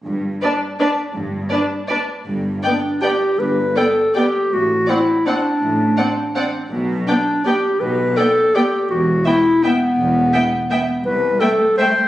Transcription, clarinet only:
\new Staff \with { instrumentName = "Clarinet" } { \time 3/4 \key g \major \tempo 4 = 164 r2. | r2. | r4 d'4 g'4 | b'4 a'4 g'4 |
fis'4 e'4 d'4~ | d'2. | r4 d'4 g'4 | b'4 a'4 g'4 |
fis'4 e'4 b4~ | b2. | b'4 a'4 c''4 | }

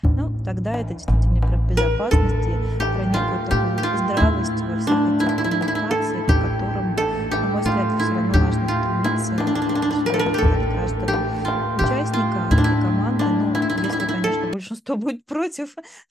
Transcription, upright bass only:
\new Staff \with { instrumentName = "Upright bass" } { \clef bass \time 6/8 \tempo 4. = 58 a,,4. a,,4. | a,,2 a,4 | a,2 r4 | a,,2 a,4 |
a,2 r4 | a,,2 a,4 | a,2 r4 | }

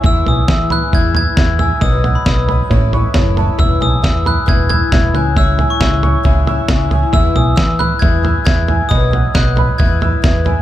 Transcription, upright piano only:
\new Staff \with { instrumentName = "Upright piano" } { \time 4/4 \key e \major \tempo 4 = 135 e''8 gis''8 e''8 b''8 e''8 e'''8 e''8 gis''8 | dis''8 fis''8 dis''8 b''8 cis''8 cis'''8 cis''8 a''8 | e''8 gis''8 e''8 b''8 e''8 e'''8 e''8 gis''8 | e''8 gis''8 e''8 cis'''8 e''8 e'''8 e''8 gis''8 |
e''8 gis''8 e''8 b''8 e''8 e'''8 e''8 gis''8 | dis''8 fis''8 dis''8 b''8 e''8 e'''8 e''8 gis''8 | }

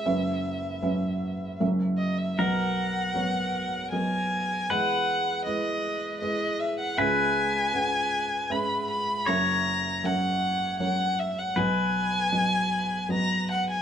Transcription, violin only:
\new Staff \with { instrumentName = "Violin" } { \time 3/4 \key b \major \tempo 4 = 78 e''2 r8 dis''16 e''16 | fis''2 gis''4 | fis''4 dis''4 dis''8 e''16 fis''16 | gis''2 b''8 b''8 |
ais''4 fis''4 fis''8 e''16 fis''16 | gis''2 ais''8 fis''16 gis''16 | }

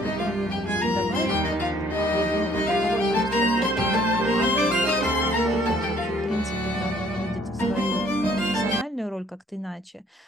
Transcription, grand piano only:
\new Staff \with { instrumentName = "Grand piano" } { \clef bass \time 2/4 \key ees \major \tempo 4 = 96 \tuplet 3/2 { c,8 g,8 f,8 g,8 aes,8 g,8 } | \tuplet 3/2 { ees,8 ees8 d8 ees8 f8 ees8 } | \key g \minor \tuplet 3/2 { c,8 ees'8 <g' a'>8 c,8 d'8 <fis' a'>8 } | \tuplet 3/2 { bes,,8 d'8 <g' bes'>8 c,8 c'8 <aes' ees''>8 } |
\tuplet 3/2 { d,8 a8 <fis' d''>8 ees,8 g8 <g' bes'>8 } | \tuplet 3/2 { d,8 a,8 g,8 a,8 bes,8 a,8 } | <g,, g,>8 <bes d' d''>8 <g,, g,>8 <bes d' d''>8 | }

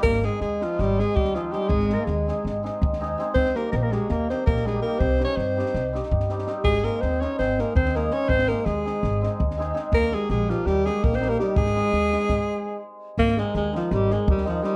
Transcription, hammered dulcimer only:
\new Staff \with { instrumentName = "Hammered dulcimer" } { \time 9/8 \key aes \major \tempo 4. = 110 r8 <aes c' ees' aes'>8 r8 <aes c' ees' aes'>8 r8 <aes c' ees' aes'>8 r8 <aes c' ees' aes'>8 <aes c' ees' aes'>8 | r8 <aes c' ees' aes'>8 r8 <aes c' ees' aes'>8 r8 <aes c' ees' aes'>8 r8 <aes c' ees' aes'>8 <aes c' ees' aes'>8 | r8 <g bes ees' g'>8 r8 <g bes ees' g'>8 r8 <g bes ees' g'>8 r8 <g bes ees' g'>8 <g bes ees' g'>8 | r8 <g c' ees' g'>8 r8 <g c' ees' g'>8 r8 <g c' ees' g'>8 r8 <g c' ees' g'>8 <g c' ees' g'>8 |
r8 <aes c' ees' aes'>8 r8 <aes c' ees' aes'>8 r8 <aes c' ees' aes'>8 r8 <aes c' ees' aes'>8 <aes c' ees' aes'>8 | r8 <aes c' ees' aes'>8 r8 <aes c' ees' aes'>8 r8 <aes c' ees' aes'>8 r8 <aes c' ees' aes'>8 <aes c' ees' aes'>8 | r8 <g bes ees' g'>8 r8 <g bes ees' g'>8 r8 <g bes ees' g'>8 r8 <g bes ees' g'>8 <g bes ees' g'>8 | r8 <aes c' ees' aes'>8 r8 <aes c' ees' aes'>8 r2 r8 |
r8 <ees aes c' ees'>8 r8 <ees aes c' ees'>8 r8 <ees aes c' ees'>8 r8 <ees aes c' ees'>8 <ees aes c' ees'>8 | }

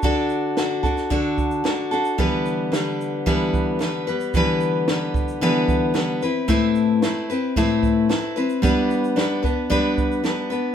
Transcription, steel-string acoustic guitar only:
\new Staff \with { instrumentName = "Steel-string acoustic guitar" } { \time 4/4 \key e \minor \tempo 4 = 112 <d d' fis' a'>4 <d d' fis' a'>8 <d' fis' a'>8 <d d' fis' a'>4 <d d' fis' a'>8 <d' fis' a'>8 | <d e g b b'>4 <d g b b'>4 <d e g b b'>4 <d g b b'>8 <g b b'>8 | <d e g b b'>4 <d g b b'>4 <d e g b b'>4 <d g b b'>8 <c' e' b'>8 | <a, a c' e' b'>4 <a c' e' b'>8 <c' e' b'>8 <a, a c' e' b'>4 <a c' e' b'>8 <c' e' b'>8 |
<g b d' b'>4 <g b d' b'>8 <b d' b'>8 <g b d' b'>4 <g b d' b'>8 <b d' b'>8 | }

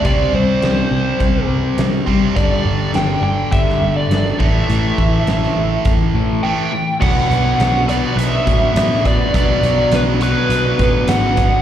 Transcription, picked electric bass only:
\new Staff \with { instrumentName = "Picked electric bass" } { \clef bass \time 4/4 \key b \phrygian \tempo 4 = 103 c,8 c,8 c,8 c,8 c,8 c,8 c,8 c,8 | g,,8 g,,8 g,,8 g,,8 g,,8 g,,8 g,,8 a,,8 | a,,8 a,,8 a,,8 a,,8 a,,8 a,,8 r4 | b,,8 b,,8 b,,4 b,,8 a,8 a,4 |
b,,8 b,,8 b,,4 b,,8 a,8 gis,,4 | }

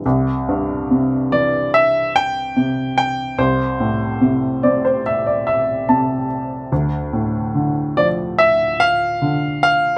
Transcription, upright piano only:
<<
  \new Staff \with { instrumentName = "Upright piano" } { \time 4/4 \key c \major \tempo 4 = 72 r1 | r4. d''16 c''16 e''16 d''16 e''8 a''4 | r1 | }
  \new Staff \with { instrumentName = "Upright piano" } { \clef bass \time 4/4 \key c \major c,8 g,8 c8 e4. c4 | c,8 a,8 c8 c'4. c4 | d,8 a,8 d8 f4. d4 | }
>>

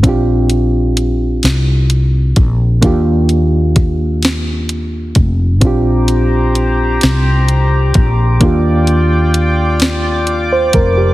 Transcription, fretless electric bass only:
\new Staff \with { instrumentName = "Fretless electric bass" } { \clef bass \time 6/8 \key bes \major \tempo 4. = 43 bes,,4. c,4 bes,,8 | ees,2~ ees,8 f,,8 | bes,,4. c,4 bes,,8 | ees,2~ ees,8 f,,8 | }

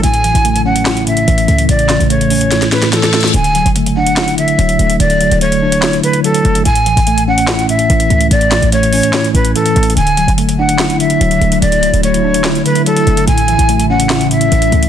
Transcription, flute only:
\new Staff \with { instrumentName = "Flute" } { \time 4/4 \key d \lydian \tempo 4 = 145 gis''4. fis''4 e''4. | d''4 cis''4. b'8 a'4 | gis''4. fis''4 e''4. | d''4 cis''4. b'8 a'4 |
gis''4. fis''4 e''4. | d''4 cis''4. b'8 a'4 | gis''4. fis''4 e''4. | d''4 cis''4. b'8 a'4 |
gis''4. fis''4 e''4. | }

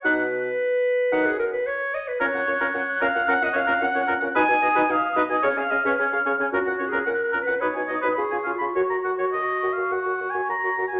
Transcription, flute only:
\new Staff \with { instrumentName = "Flute" } { \time 4/4 \key fis \major \tempo 4 = 110 fis'''8 r4. fis'''8 r4. | fis'''1 | dis'''2 eis'''2 | fis'''2 dis'''4 cis'''4~ |
cis'''2.~ cis'''8 r8 | }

